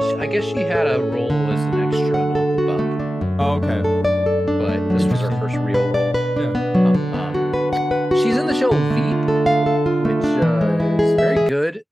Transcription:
0.00 1.25 A2 medium
0.00 0.57 C#4 soft
0.00 0.38 A4 soft
0.00 0.13 C#5 medium
0.21 1.29 G#4 soft
0.39 0.56 A4 soft
0.57 1.29 C#5 soft
0.75 1.11 A4 soft
0.94 1.29 C#4 soft
1.12 1.29 A4 soft
1.30 3.18 D3 medium
1.51 2.47 A3 soft
1.73 2.57 F#4 soft
1.92 2.34 A4 soft
2.14 2.49 F#5 medium
2.35 3.21 A4 soft
2.58 2.99 F#4 soft
2.79 3.22 A3 soft
3.00 3.21 D4 soft
3.21 5.06 F#2 medium
3.41 4.36 A3 soft
3.63 4.26 D4 soft
3.84 4.04 A4 soft
4.05 4.39 D5 medium
4.26 5.10 A4 soft
4.48 5.10 D4 medium
4.69 5.11 A3 soft
4.90 5.11 F#3 soft
5.11 6.90 B2 medium
5.32 6.24 B3 soft
5.54 6.35 D4 soft
5.74 5.94 B4 medium
5.94 6.14 D5 medium
6.14 6.94 B4 medium
6.36 6.95 D4 medium
6.55 6.94 B3 medium
6.75 6.94 F#3 medium
6.94 8.51 D3 medium
7.14 7.91 B3 soft
7.34 8.10 F#4 medium
7.54 7.72 B4 medium
7.73 8.04 F#5 medium
7.91 8.69 B4 medium
8.11 8.70 F#4 medium
8.32 8.71 B3 medium
8.51 8.70 D4 medium
8.71 10.23 D3 medium
8.90 9.74 A3 soft
9.11 9.85 F4 medium
9.28 9.65 A4 medium
9.46 9.76 F5 medium
9.66 10.42 A4 medium
9.86 10.42 F4 medium
10.05 10.42 A3 medium
10.24 10.42 D4 medium
10.42 11.49 E3 medium
10.61 11.47 G#3 soft
10.80 11.18 E4 medium
10.99 11.35 G#4 medium
11.18 11.48 E5 medium
11.36 11.49 G#4 medium

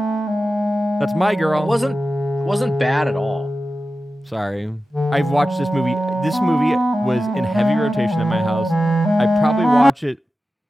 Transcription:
0.00 0.30 A3 medium
0.28 1.22 G#3 medium
1.21 1.70 F#3 medium
1.69 4.38 C#3 medium
4.93 5.18 D3 medium
5.17 5.41 E3 medium
5.39 6.35 F#3 medium
6.33 6.95 B3 medium
6.94 7.16 G#3 medium
7.14 7.36 A3 medium
7.35 7.53 F#3 medium
7.54 7.76 G#3 medium
7.75 7.94 A3 medium
7.94 8.14 G#3 medium
8.12 8.33 E3 medium
8.32 8.68 F#3 medium
8.69 9.07 E3 medium
9.06 9.46 G#3 loud
9.44 9.66 A3 medium
9.64 9.84 B3 loud
9.82 9.90 C#4 loud

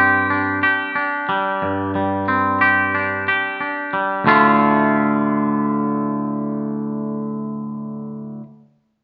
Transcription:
0.00 0.62 G2 medium
0.00 0.96 G3 soft
0.00 1.29 C4 soft
0.00 0.62 G4 soft
0.30 0.94 D4 soft
0.63 2.28 G4 soft
0.95 2.61 D4 soft
1.29 1.94 G3 soft
1.62 3.28 G2 soft
1.95 3.61 G3 soft
2.28 3.94 C4 soft
2.61 3.27 G4 soft
2.94 3.59 D4 soft
3.28 4.27 G4 soft
3.60 4.27 D4 soft
3.93 4.26 G3 soft
4.24 8.41 D2 medium
4.24 8.42 A2 medium
4.24 8.42 D3 medium
4.24 8.43 A3 medium
4.24 8.43 F4 medium

